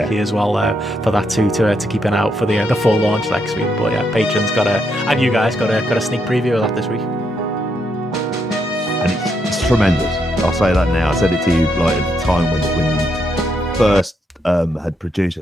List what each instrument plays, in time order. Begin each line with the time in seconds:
Already playing: grand piano G#2 D#3 B3 F#4 G#4, steel-string acoustic guitar G#2 B3 G#4, analog synth pad B2 G#3 D#4 F#4, violin section B4
0.07 steel-string acoustic guitar D#4
0.26 steel-string acoustic guitar B3
0.44 steel-string acoustic guitar D#4
0.61 grand piano D#2 A#2 D#4 F#4 A#4, analog synth pad A#2 D#3 F#3, steel-string acoustic guitar D#3
0.82 steel-string acoustic guitar D#4
1.00 steel-string acoustic guitar A#4
1.19 steel-string acoustic guitar F#4
1.37 grand piano D#4 F#4 G#4, steel-string acoustic guitar A#4
1.56 steel-string acoustic guitar F#4
1.75 steel-string acoustic guitar D#4
1.93 steel-string acoustic guitar F#4
2.11 steel-string acoustic guitar D#3, grand piano D#4 F#4 G#4
2.31 steel-string acoustic guitar D#4
2.50 steel-string acoustic guitar A#4, violin section A#4
2.69 steel-string acoustic guitar F#4
2.86 grand piano D#4 F#4 A#4, steel-string acoustic guitar A#4
3.06 steel-string acoustic guitar F#4
3.24 steel-string acoustic guitar D#4
3.43 steel-string acoustic guitar F#4
3.61 steel-string acoustic guitar G#2, grand piano G#2 D#3 B3 F#4 G#4, analog synth pad B2 G#3 F#4, violin section B4
3.81 steel-string acoustic guitar B3
3.99 steel-string acoustic guitar G#4
4.18 steel-string acoustic guitar D#4, violin section D#5
4.36 grand piano B3 F#4 B4
4.56 steel-string acoustic guitar D#4
4.75 steel-string acoustic guitar B3
4.93 steel-string acoustic guitar D#4, violin section C#5
5.11 steel-string acoustic guitar G#2, grand piano B3 F#4 G#4, violin section B4
5.32 steel-string acoustic guitar B3
5.50 steel-string acoustic guitar G#4, violin section D#5
5.69 steel-string acoustic guitar D#4
5.86 grand piano B3 F#4 G#4, steel-string acoustic guitar G#4
6.06 steel-string acoustic guitar D#4
6.25 steel-string acoustic guitar B3
6.44 steel-string acoustic guitar D#4
6.62 steel-string acoustic guitar B2, grand piano B2 F#3 B3 D#4 G#4, analog synth pad F#4
6.81 steel-string acoustic guitar B3
7.00 steel-string acoustic guitar G#4
7.19 steel-string acoustic guitar D#4
7.37 grand piano B3 D#4 G#4, steel-string acoustic guitar G#4
7.57 steel-string acoustic guitar D#4
7.75 steel-string acoustic guitar B3
7.94 steel-string acoustic guitar D#4
8.12 grand piano B3 D#4 A#4, snare
8.31 steel-string acoustic guitar B3, snare
8.50 steel-string acoustic guitar G#4, violin section D#5, snare
8.69 steel-string acoustic guitar D#4
8.87 grand piano D#3 B3 F#4, steel-string acoustic guitar G#4
9.07 snare
9.19 violin section F#5
9.25 steel-string acoustic guitar B3, violin section E5, snare
9.44 steel-string acoustic guitar D#4, snare
9.61 sub bass E1, grand piano B2 B3 E4 F#4, steel-string acoustic guitar E3 B4, analog synth pad E4 B4 F#5, kick, crash
9.99 steel-string acoustic guitar B3, closed hi-hat
10.18 sub bass E1
10.37 grand piano B3 E4 G#4, steel-string acoustic guitar B4, violin section C#5, snare, closed hi-hat
10.74 sub bass B1, steel-string acoustic guitar E4, violin section B4, kick, closed hi-hat
11.12 steel-string acoustic guitar F#3, grand piano B3 E4 F#4, violin section E5, kick, closed hi-hat
11.49 sub bass E1, steel-string acoustic guitar B4, violin section C#5, closed hi-hat
11.86 grand piano B3 E4 F#4, steel-string acoustic guitar B3, snare, closed hi-hat
12.24 sub bass E1, steel-string acoustic guitar E4, violin section D#5, kick, closed hi-hat
12.61 sub bass D#1, steel-string acoustic guitar D#3 G#4, grand piano D#3 B3 D#4 G#4, analog synth pad G#5 D#6, closed hi-hat
12.99 steel-string acoustic guitar B3, closed hi-hat
13.18 sub bass D#1
13.37 grand piano B3 D#4 G#4, steel-string acoustic guitar G#4, violin section B4, snare, closed hi-hat
13.74 sub bass F#1, violin section C#5, closed hi-hat
13.95 snare